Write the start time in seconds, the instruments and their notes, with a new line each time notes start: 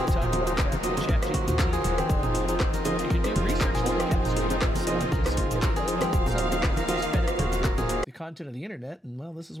Already playing: string section D#3 A#3, kora C4 F#4 G#4 A#4
0.07 fm bass D#1, string section F#3, tonewheel organ F4 F#4 C5, kick, low bongo, cabasa
0.22 kora D#4, mid tom, cabasa
0.32 open hi-hat, high bongo, low bongo, high conga, cabasa
0.47 kora D#4, tonewheel organ F4 F#4 C5, closed hi-hat, cabasa
0.58 kick, cross-stick, clap, cabasa
0.72 kora A#4, closed hi-hat, low bongo, high conga, low conga, cabasa
0.83 tonewheel organ F4 F#4 C5, kora D#5, open hi-hat, high bongo, high conga, cabasa
0.97 closed hi-hat, low bongo, low conga, cabasa
1.09 fm bass A#1, kora A#4, kick, cabasa
1.22 tonewheel organ F4 F#4 C5, cross-stick, closed hi-hat, cabasa
1.34 kora F#4, kick, open hi-hat, low bongo, low conga, cabasa
1.48 fm bass D#2, closed hi-hat, mid tom, cabasa
1.59 kora A#4, kick, clap, low bongo, cabasa
1.73 tonewheel organ F4 F#4 C5, kora G#4, closed hi-hat, cabasa
1.84 fm bass D#1, open hi-hat, cabasa
1.98 kora C4, cross-stick, closed hi-hat, low bongo, high conga, cabasa
2.09 fm bass F1, string section F3 C4 F4, tonewheel organ D#4 G#4 C5, kick, cabasa
2.23 kora D#4, mid tom, low bongo, cabasa
2.34 open hi-hat, high bongo, cabasa
2.49 tonewheel organ D#4 G#4 C5, kora D#4, closed hi-hat, cabasa
2.60 kick, cross-stick, clap, low bongo, cabasa
2.73 kora A#4, closed hi-hat, high conga, cabasa
2.85 tonewheel organ D#4 G#4 C5, kora D#5, open hi-hat, high bongo, low bongo, high conga, cabasa
2.99 closed hi-hat, cabasa
3.10 kora A#4, kick, high conga, cabasa
3.24 tonewheel organ D#4 G#4 C5, cross-stick, closed hi-hat, low bongo, cabasa
3.35 fm bass F1, kora F4, open hi-hat, high conga, low conga, cabasa
3.49 closed hi-hat, low bongo, high conga, cabasa
3.61 kora A#4, kick, clap, low conga, cabasa
3.75 tonewheel organ D#4 G#4 C5, kora G#4, closed hi-hat, mid tom, cabasa
3.86 open hi-hat, high bongo, low bongo, cabasa
4.00 kora C4, cross-stick, closed hi-hat, cabasa
4.11 fm bass F1, tonewheel organ D#4 G#4 C5, kick, low bongo, cabasa
4.25 kora D#4, closed hi-hat, mid tom, cabasa
4.36 open hi-hat, high bongo, high conga, cabasa
4.50 tonewheel organ D#4 G#4 C5, kora D#4, closed hi-hat, low bongo, cabasa
4.62 kick, cross-stick, clap, cabasa
4.75 kora A#4, closed hi-hat, low bongo, high conga, low conga, cabasa
4.87 tonewheel organ D#4 G#4 C5, kora D#5, open hi-hat, high bongo, high conga, cabasa
5.00 closed hi-hat, low conga, cabasa
5.12 fm bass C2, kora A#4, kick, low bongo, cabasa
5.26 tonewheel organ D#4 G#4 C5, cross-stick, clap, closed hi-hat, high bongo, cabasa
5.37 fm bass F1, kora F4, kick, open hi-hat, low bongo, low conga, cabasa
5.51 closed hi-hat, mid tom, cabasa
5.62 tonewheel organ D#4 G#4 C5, kora A#4, kick, clap, cabasa
5.76 kora G#4, closed hi-hat, low bongo, cabasa
5.88 tonewheel organ D#4 G#4 C5, open hi-hat, cabasa
6.01 kora C4, cross-stick, closed hi-hat, low bongo, high conga, cabasa
6.13 fm bass D#1, string section D#3 A#3 F5, tonewheel organ F4 F#4 C5, kick, cabasa
6.26 kora D#4, mid tom, low bongo, cabasa
6.38 open hi-hat, high bongo, cabasa
6.52 kora D#4, tonewheel organ F4 F#4 C5, closed hi-hat, low bongo, cabasa
6.63 kick, cross-stick, clap, cabasa
6.76 kora A#4, closed hi-hat, high conga, cabasa
6.88 tonewheel organ F4 F#4 C5, kora D#5, open hi-hat, high bongo, low bongo, high conga, cabasa
7.02 closed hi-hat, cabasa
7.13 kora A#4, kick, low bongo, high conga, cabasa
7.27 tonewheel organ F4 F#4 C5, cross-stick, closed hi-hat, cabasa
7.39 fm bass D#1, kora F#4, open hi-hat, high conga, low conga, cabasa
7.52 closed hi-hat, low bongo, high conga, cabasa
7.64 kora A#4, kick, clap, low conga, cabasa
7.78 tonewheel organ F4 F#4 C5, kora G#4, closed hi-hat, mid tom, low bongo, cabasa
7.89 open hi-hat, high bongo, cabasa